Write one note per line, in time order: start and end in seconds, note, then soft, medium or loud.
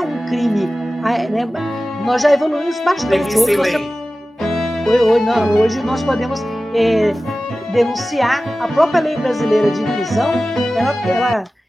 0.06 1.33 E3 soft
0.06 1.29 B3 medium
0.06 1.33 E5 medium
0.06 1.35 G#5 medium
1.55 1.96 A2 medium
1.55 2.05 C#4 medium
1.55 1.78 E4 medium
1.55 2.05 C#5 medium
2.04 2.26 G#4 medium
2.04 2.29 G#5 medium
2.27 2.35 F#4 medium
2.27 2.51 F#5 medium
2.50 3.00 E4 medium
2.50 3.00 E5 loud
2.98 3.38 D2 medium
2.98 3.21 B3 medium
2.98 3.23 D4 medium
2.98 3.23 D5 medium
3.22 3.45 C#4 medium
3.22 3.48 C#5 medium
3.46 4.15 D4 medium
3.46 4.17 D5 medium
4.39 4.78 E2 medium
4.39 4.61 G#3 medium
4.39 4.87 E4 loud
4.39 4.83 E5 loud
4.85 5.10 B4 loud
4.85 5.11 B5 loud
5.08 5.32 A4 loud
5.08 5.33 A5 loud
5.32 5.73 F#2 medium
5.32 5.55 A3 medium
5.32 5.40 G#4 medium
5.32 5.56 G#5 loud
5.56 5.81 F#4 medium
5.56 5.64 F#5 medium
5.80 6.21 E2 medium
5.80 6.04 A3 medium
5.80 6.29 D4 medium
5.80 6.31 D5 medium
6.29 6.79 A3 medium
6.29 6.77 C#4 medium
6.29 6.78 C#5 medium
6.78 7.18 E2 medium
6.78 7.01 E4 medium
7.02 7.10 D4 medium
7.25 7.34 A2 medium
7.25 7.35 C#4 medium
7.25 7.51 C#5 loud
7.49 7.58 A2 medium
7.49 7.59 C#4 medium
7.49 7.75 E4 medium
7.49 7.75 E5 medium
7.74 7.82 A2 medium
7.74 7.82 C#4 medium
7.74 7.97 G#4 medium
7.74 8.00 G#5 medium
7.97 8.07 A2 medium
7.97 8.06 C#4 medium
7.97 8.05 F#4 medium
7.97 8.23 F#5 medium
8.21 8.30 A2 medium
8.21 8.30 C#4 medium
8.21 8.71 E4 medium
8.21 8.68 E5 medium
8.45 8.53 A2 medium
8.45 8.54 C#4 medium
8.69 8.77 D3 medium
8.69 8.77 B3 medium
8.69 8.92 D4 medium
8.69 8.93 D5 loud
8.92 9.00 D3 medium
8.92 9.01 B3 medium
8.92 9.01 E4 medium
8.92 9.17 E5 medium
9.16 9.24 D3 medium
9.16 9.24 B3 medium
9.16 9.87 D4 loud
9.16 9.85 D5 loud
9.39 9.47 D3 medium
9.39 9.47 B3 medium
9.63 9.71 D3 medium
9.63 9.71 B3 medium
9.86 9.94 D3 medium
9.86 9.94 B3 medium
9.86 10.10 F#4 medium
9.86 10.08 F#5 loud
10.09 10.17 G#2 loud
10.09 10.18 B3 medium
10.09 10.57 E4 loud
10.09 10.55 E5 loud
10.32 10.40 G#2 medium
10.32 10.41 B3 medium
10.56 10.64 G#2 medium
10.56 10.64 B3 medium
10.56 10.80 B4 loud
10.56 10.64 B5 loud
10.79 10.88 G#2 medium
10.79 10.88 B3 medium
10.79 11.05 G#4 loud
10.79 11.04 G#5 loud
11.04 11.12 A2 medium
11.04 11.12 F#3 medium
11.04 11.34 F#4 loud
11.04 11.34 F#5 loud
11.29 11.34 A2 medium
11.29 11.34 F#3 medium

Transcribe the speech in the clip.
um crime. Né? Nós já evoluímos bastante. Hoje, você, hoje, nós podemos é, denunciar a própria lei brasileira de inclusão, ela, ela,